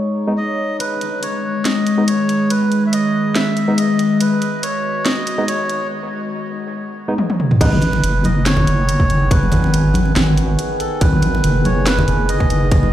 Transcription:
Already playing: synth drone G#3 D#4 C#5
0.28 tine electric piano G#3 B3 D#4
0.37 melodica D#5
0.80 synth drone D#3 G#3 G#4, melodica B4, closed hi-hat
1.01 closed hi-hat
1.23 melodica C#5, closed hi-hat
1.65 melodica D#5, snare, closed hi-hat
1.87 closed hi-hat
1.98 tine electric piano G#3 B3 D#4
2.08 melodica C#5, closed hi-hat
2.29 closed hi-hat
2.50 melodica B4, closed hi-hat
2.72 closed hi-hat
2.87 melodica E5
2.93 melodica D#5, closed hi-hat
3.35 melodica E5, snare, closed hi-hat
3.57 closed hi-hat
3.68 tine electric piano G#3 B3 D#4
3.78 melodica D#5, closed hi-hat
3.99 closed hi-hat
4.20 synth drone F#4, melodica B4, closed hi-hat
4.42 closed hi-hat
4.63 melodica C#5, closed hi-hat
5.05 melodica D#5, snare, closed hi-hat
5.27 closed hi-hat
5.38 tine electric piano G#3 B3 D#4
5.48 melodica C#5, closed hi-hat
5.69 closed hi-hat
7.08 tine electric piano G#3 B3 D#4
7.18 high tom
7.30 high tom
7.40 mid tom
7.51 mid tom
7.61 wobble bass G#1, synth drone D#3 B3 G#4, tine electric piano G#3 B3 D#4, melodica B4, kick, closed hi-hat, crash
7.72 high conga
7.82 closed hi-hat, muted conga
7.93 muted conga
8.03 wobble bass F#1, closed hi-hat
8.24 melodica D#5, closed hi-hat, high conga
8.46 melodica C#5, snare, clap, closed hi-hat
8.57 low conga
8.67 wobble bass F#1, closed hi-hat
8.89 closed hi-hat
9.00 kick
9.10 closed hi-hat
9.31 melodica B4, kick, closed hi-hat
9.43 high conga
9.52 wobble bass G#1, closed hi-hat, muted conga, low conga
9.64 muted conga
9.74 closed hi-hat
9.94 closed hi-hat, high conga
10.06 muted conga
10.16 wobble bass G#1, snare, clap, closed hi-hat
10.37 closed hi-hat
10.59 closed hi-hat
10.80 melodica A4, closed hi-hat
11.01 wobble bass G#1, melodica B4, kick, closed hi-hat
11.12 high conga
11.22 closed hi-hat, muted conga
11.35 muted conga
11.44 wobble bass F#1, closed hi-hat
11.65 melodica C#5, closed hi-hat, high conga
11.86 melodica B4, snare, clap, closed hi-hat
11.99 low conga
12.08 wobble bass F#1, closed hi-hat
12.29 melodica D#5, closed hi-hat
12.40 kick
12.50 closed hi-hat
12.71 melodica D#5, kick, closed hi-hat
12.83 high conga

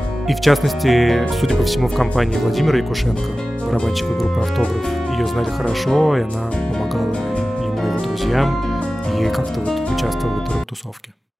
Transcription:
Already playing: nylon-string guitar G#2 F#3 B3 D#4, grand piano B3 F#4
0.02 upright bass G#1, shaker
0.25 grand piano F5
0.44 nylon-string guitar F#3 B3 D#4, grand piano D5, shaker
0.64 upright bass D#2, nylon-string guitar D#3, grand piano D#5, shaker
0.86 grand piano A#3 B3 F#4 F5, shaker
1.09 nylon-string guitar F#3 B3 D#4, grand piano C#5
1.28 upright bass G#1, grand piano A#4, shaker
1.49 upright bass F1, nylon-string guitar F3 B3 D#4 G#4, grand piano G#3 B3 D#4 B4, shaker
1.70 upright bass F1, shaker
1.90 nylon-string guitar B3 D#4 G#4, shaker
2.11 shaker
2.32 upright bass A#1, nylon-string guitar A#2 G#3 D4 F#4, grand piano F#3 G#3 D4, shaker
2.54 nylon-string guitar G#3 D4 F#4, shaker
2.96 upright bass A#1, shaker
3.15 upright bass A#1, nylon-string guitar A#3 C#4 G#4 C5, shaker
3.37 nylon-string guitar C#4 G#4 C5, shaker
3.58 tenor saxophone A#3, shaker
3.79 upright bass F2, tenor saxophone C4, nylon-string guitar G#4 C5, shaker
4.00 upright bass F2, nylon-string guitar F3, shaker
4.21 upright bass F2, shaker
4.41 nylon-string guitar C#4 G#4 C5, tenor saxophone C#4, shaker
4.63 tenor saxophone F#4, shaker
4.82 upright bass D#2, nylon-string guitar D#3 F#3 C#4 F4, shaker
5.05 tenor saxophone F4, shaker
5.25 nylon-string guitar F#3 C#4 F4, shaker
5.46 upright bass A#1, tenor saxophone C#4, shaker
5.67 upright bass G#1, nylon-string guitar G#2 F#3 C4 D#4, tenor saxophone C4, shaker
5.87 upright bass D#2, nylon-string guitar F#3 C4 D#4, shaker
6.30 shaker
6.51 upright bass C#2, nylon-string guitar C#3 F3 A#3 D#4, shaker
6.72 nylon-string guitar F3 A#3 D#4, shaker
6.93 tenor saxophone A#3
7.13 upright bass G#1, nylon-string guitar F3 A#3 D#4, tenor saxophone C4, shaker
7.34 upright bass G#1, nylon-string guitar G#2, shaker
7.56 upright bass G#1, shaker
7.77 nylon-string guitar F3 A#3 D#4, tenor saxophone C#4
7.98 tenor saxophone G4, shaker
8.18 upright bass G1, nylon-string guitar G2 F3 A#3 C#4, tenor saxophone G4, shaker
8.40 tenor saxophone F4, shaker
8.62 nylon-string guitar F3 A#3 C#4
8.82 upright bass G1, tenor saxophone C#4, shaker
9.02 upright bass F#1, nylon-string guitar F#2 E3 A#3 D#4, tenor saxophone C4, shaker
9.24 upright bass C#2, nylon-string guitar E3 A#3 D#4, shaker
9.44 nylon-string guitar E3 A#3 D#4, shaker
9.65 tenor saxophone D#4, shaker
9.84 upright bass F1, nylon-string guitar F2 D#3 G#3 C4, grand piano D#4 G#4, tenor saxophone F4, shaker
9.89 grand piano C5 F5
10.06 shaker
10.48 upright bass C2, nylon-string guitar D#3 G#3 C4, tenor saxophone F4, shaker

